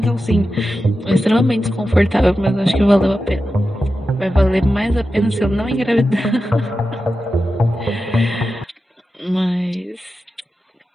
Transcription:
\new Staff \with { instrumentName = "Synth arpeggio sound" } { \clef bass \time 4/4 \key bes \minor \tempo 4 = 111 bes,8 f,8 bes,8 aes,8 bes,8 bes,8 bes,8 f,8 | des,8 c8 des,8 des,8 des,8 aes,8 des,8 c8 | des,8 des,8 des,8 aes,8 des,8 des8 c8 aes8 | bes,8 bes,8 bes,8 f,8 bes,8 aes,8 bes,8 bes,8 | }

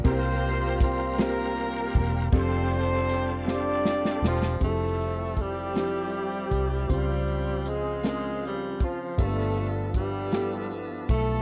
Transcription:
<<
  \new Staff \with { instrumentName = "Grand piano" } { \time 6/8 \key f \major \tempo 4. = 52 <bes c' e' f' g' bes'>4 r8 <bes c' f' g' c''>4 r8 | <c' d' f' g' a'>4 r8 <c' d' f' g' c''>4 r8 | <f c' e' g' aes' a'>4 r8 <f c' e' g' c''>4 r8 | <c' f' c''>4 r8 <c' des' f' bes' aes''>4 r8 |
<bes b f' g' a' e''>4 r8 <b e' f' g' a'>4 r8 | }
  \new Staff \with { instrumentName = "Grand piano" } { \clef bass \time 6/8 \key f \major c4. r4. | r2. | r2. | des4. r4. |
g,4. r4. | }
  \new Staff \with { instrumentName = "Horn section" } { \time 6/8 \key f \major << { <c' c''>4 <c' c''>8 <bes bes'>4 <bes bes'>8 | <c' c''>8 <c' c''>4 <d' d''>4 <f f'>8 | <a a'>4 <g g'>2 | <g g'>4 <aes aes'>8 <aes aes'>8 r8 <f f'>8 |
<a a'>4 <g g'>4 r8 <a a'>8 | } \\ { <f' g'>4. <f' g'>4. | <g' a'>8 <g' a'>4 <g' a'>4. | <c' e'>4 <c' e'>2 | c'4. r4. |
<d' f'>4 <b d'>4. r8 | } >> }
  \new Staff \with { instrumentName = "Tonewheel organ" } { \time 6/8 \key f \major <g bes c' f' bes'>2. | <g c' d' f' aes' a'>2. | <f g e' g' a'>2. | <des f f' c''>2. |
<f b a' e''>2. | }
  \new Staff \with { instrumentName = "Tenor saxophone" } { \clef bass \time 6/8 \key f \major r2. | r2 r8 f8 | a4 g2 | g4 aes8 aes8 g8 f8 |
a8 r8 g4 r8 a8 | }
  \new Staff \with { instrumentName = "Fingered electric bass" } { \clef bass \time 6/8 \key f \major c,2~ c,8 e,,8 | f,,2~ f,,8 e,,8 | f,,2~ f,,8 c,8 | des,2~ des,8 ges,,8 |
g,,2~ g,,8 b,,8 | }
  \new DrumStaff \with { instrumentName = "Drums" } \drummode { \time 6/8 <bd cymr>8 cymr8 <bd cymr>8 <cymr sn>8 cymr8 <bd cymr>8 | <bd cymr>8 <cymr sn>8 cymr8 sn8 sn16 sn16 sn16 sn16 | <hh bd>8 hh8 <hh bd>8 <hh sn>8 hh8 <hh bd>8 | <hh bd>8 hh8 hh8 <hh sn>8 <hh sn>8 <hh bd>8 |
<hh bd>8 hh8 <hh bd>8 <hh sn>8 hh8 <hh bd>8 | }
>>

